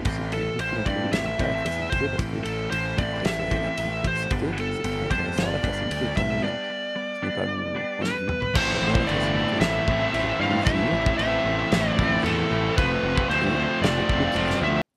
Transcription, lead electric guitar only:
0.33 A4
0.61 C5
0.86 D5
1.13 E5
1.90 C5
2.44 A4
2.71 C5
2.98 D5
3.26 E5
4.07 C5
4.60 A4
5.11 C5
5.39 D5
6.17 E5
6.43 D5
8.02 B4
8.56 C5
9.07 D5
9.60 E5
10.41 F5
10.65 E5
11.18 E5
11.89 D5
12.24 A4
12.77 B4
13.30 C5
13.82 D5
14.63 E5

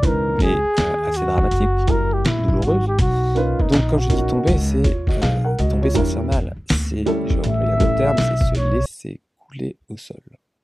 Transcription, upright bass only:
0.03 C#2
0.64 muted upright bass stroke
0.78 D#2
1.51 F#1
2.25 A#1
2.62 G#1
2.99 B1
3.60 muted upright bass stroke
3.74 A#1
4.34 muted upright bass stroke
4.47 C#2
4.85 D#2
5.22 B1
5.59 C#2
6.56 muted upright bass stroke
6.70 D2
7.30 muted upright bass stroke
7.44 A1
8.18 B1

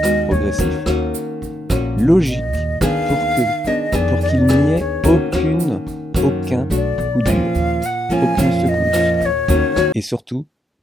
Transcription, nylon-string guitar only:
Already playing: D#3
0.03 G#3 B3 F#4
0.59 D#3 A#3 C#4 F#4
0.86 A#3 C#4 F#4
1.71 A#2 A#3 C#4 F#4
2.81 D#3 B3 D4 G#4
3.67 B3 D4 G#4
3.93 D#3 B3 D4 G#4
4.49 B3 D4 G#4
5.04 D#3 A#3 C#4 F#4
5.34 A#3 C#4 F#4
6.16 D#3 A#3 C#4 F#4
6.71 A3 D4 F#4
7.26 A#2 F3 A#3 C#4 F4
8.10 F3 A#3 C#4 F4
8.37 A#2 F3 A#3 C#4 F4
8.95 F3 A#3 C#4 F4
9.49 D#3 A#3 C#4 F#4
9.77 A#3 C#4 F#4

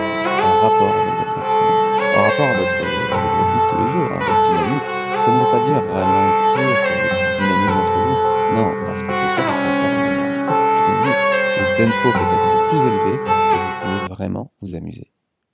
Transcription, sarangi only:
Already playing: E4
0.25 F#4
0.39 A4
1.42 A4
1.99 C#5
2.28 C5
2.85 B4
3.13 A4
4.21 B4
4.28 A4
4.55 F#4
4.86 F#4
5.15 A4
6.01 A4
6.56 C#5
6.84 C5
7.41 B4
7.69 A4
9.10 F#4
9.37 E4
9.50 C#4
10.49 A4
11.04 C#5
11.33 C5
11.89 B4
12.17 A4
13.27 A4
13.53 F#4
13.81 F#4

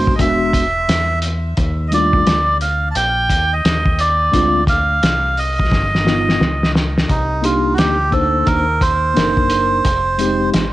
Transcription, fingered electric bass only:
Already playing: G1
0.20 E1
0.88 E2
1.58 D#2
2.26 D2
2.95 A#1
3.30 D#2
3.65 D#2
4.34 D2
5.03 C2
5.72 G1
6.41 C#2
7.10 C2
7.78 D2
8.47 D#2
9.16 F#1
9.85 F1
10.54 G#1

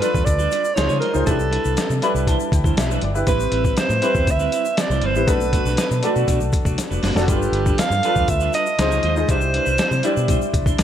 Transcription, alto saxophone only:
Already playing: B4
0.25 D5
0.74 C#5
1.00 A#4
1.26 A4
3.28 B4
3.79 C5
4.31 E5
4.81 D5
5.06 C5
5.30 B4
7.22 F#4
7.29 G4
7.80 F5
8.30 E5
8.55 D#5
9.31 C5

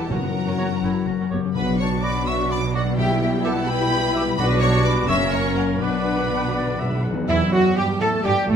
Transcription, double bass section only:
0.11 F#1
0.59 F#1
0.83 F#1
1.07 F#1
1.32 F#1
1.56 B1
4.38 B1
5.08 F#1
5.81 B1
7.28 E2
7.52 F#2
7.77 G2
8.01 A2
8.25 G2
8.50 A1

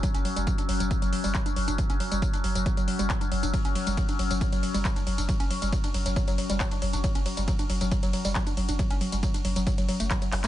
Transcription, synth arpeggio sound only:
0.03 F#3
0.15 C#4
0.25 F#3
0.36 G3
0.47 F#3
0.58 D4
0.69 F#3
0.80 F#3
0.91 F#3
1.02 F#3
1.13 F#3
1.24 G3
1.35 F#3
1.46 D4
1.56 F#3
1.68 D4
1.78 F#3
1.90 C#4
2.00 F#3
2.12 G3
2.22 F#3
2.34 D4
2.44 F#3
2.55 F#3
2.66 F#3
2.77 F#3
2.88 F#3
2.99 G3
3.10 F#3
3.21 D4
3.32 F#3
3.43 D4
3.54 F#3
3.65 C#4
3.75 F#3
3.87 G3
3.97 F#3
4.09 D4
4.19 F#3
4.31 F#3
4.41 F#3
4.53 F#3
4.63 F#3
4.74 G3
4.85 F#3
4.96 D4
5.07 F#3
5.18 D4
5.29 F#3
5.40 C#4
5.51 F#3
5.62 G3
5.72 F#3
5.84 D4
5.94 F#3
6.06 F#3
6.16 F#3
6.28 F#3
6.38 F#3
6.50 G3
6.60 F#3
6.72 D4
6.82 F#3
6.93 D4
7.04 F#3
7.15 C#4
7.26 F#3
7.37 G3
7.48 F#3
7.59 D4
7.70 F#3
7.81 F#3
7.92 F#3
8.03 F#3
8.13 F#3
8.25 G3
8.35 F#3
8.47 D4
8.57 F#3
8.69 D4
8.79 F#3
8.90 C#4
9.01 F#3
9.12 G3
9.23 F#3
9.34 D4
9.45 F#3
9.56 F#3
9.67 F#3
9.78 F#3
9.89 F#3
10.00 A3
10.11 F#3
10.22 F#3
10.32 F#3
10.44 A3

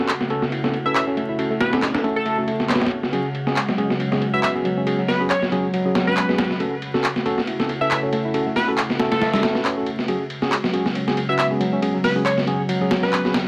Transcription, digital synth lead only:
0.86 E5
0.96 E5
1.61 B4
2.16 A4
4.33 E5
4.44 E5
5.08 B4
5.30 C#5
6.07 B4
7.81 E5
7.91 E5
8.56 B4
9.11 A4
11.29 E5
11.39 E5
12.04 B4
12.25 C#5
13.03 B4

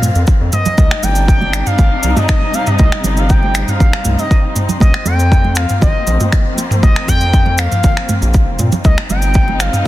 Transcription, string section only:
Already playing: F3 A#3 C4
0.78 C3 G3 D4 D#4
2.79 C4
4.81 F3 A#3
8.85 C3 G3 C4 D#4

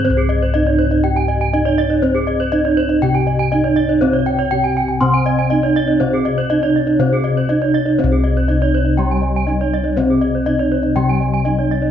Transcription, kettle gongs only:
Already playing: G#2
0.05 C4
0.10 C2
0.54 C#4
1.53 C#4
2.03 C4
2.53 C#4
3.03 C3
3.52 C#4
4.02 C4
4.53 C#4
5.02 C3
5.51 C#4
6.00 C4
6.50 C#4
7.00 C3
7.49 C#4
7.99 C4
8.04 C2
8.50 C#4
9.48 C#4
9.97 C4
10.47 C#4
10.96 C3
11.46 C#4

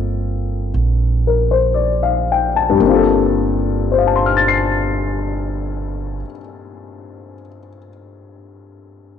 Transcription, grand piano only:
Already playing: A#3 C4 F4 A4 D#5
1.27 A#4
1.51 C5
1.74 D5
2.03 F5
2.32 G5
2.56 A5
2.70 G2
2.75 G3
2.80 A#3
2.85 C4
2.90 F4
2.94 A4
3.92 C5
3.98 F5
4.07 A5
4.16 C6
4.26 F6
4.37 A6
4.48 C7

